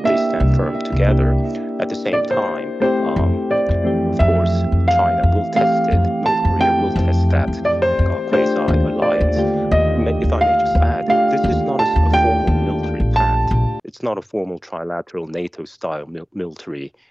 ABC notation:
X:1
M:4/4
L:1/16
Q:1/4=87
K:F
V:1 name="Grand piano"
e12 d c3 | c4 d4 e4 f4 | f4 a2 g4 z2 d c3 | c4 d4 _e4 f4 |
f4 a2 g4 z2 a4 |]
V:2 name="Synth keys"
[B,DEG]6 [B,DEG]8- [B,DEG]2 | [A,CEG]6 [E,A,CG]8- [E,A,CG]2 | [E,A,CG]6 [A,CEG]8- [A,CEG]2 | [A,DFG]6 [D,A,FG]8- [D,A,FG]2 |
[A,DFG]6 [A,DFG]8- [A,DFG]2 |]
V:3 name="Upright bass" clef=bass
z2 C,, z2 C,,3 z8 | z2 F,, z2 F,,3 F,,3 F,,3 F,, z | z2 F,, z2 F,,3 F,,3 F,,3 F,, z | z2 _E,, z2 E,,3 E,,3 E,,3 E,, z |
z2 _E,, z2 E,,3 E,,3 B,,,3 B,,, z |]